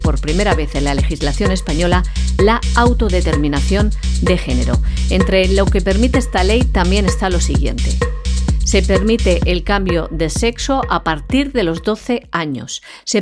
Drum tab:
HH |--o---o---o---o-|--o---o---o---o-|--o---o---o---o-|--o---o---o---o-|
SH |xx-xx--xxx-xxx-x|xx-xx--xx--xx--x|xx-xx--xx--xx--x|xx-xx--xx--xx--x|
SD |----r-------r---|----r-------r---|----r-------r---|----r-------r---|
BD |o---o---o---o---|o---o---o---o---|o---o---o---o---|o---o---o---o---|

HH |--o---o---o---o-|----------------|----------------|
SH |xx-xx--xxx-xxx-x|----------------|----------------|
SD |----r-------r---|----r-------r---|----r-------r---|
BD |o---o---o---o---|o---o---o---o---|o---o---o---o---|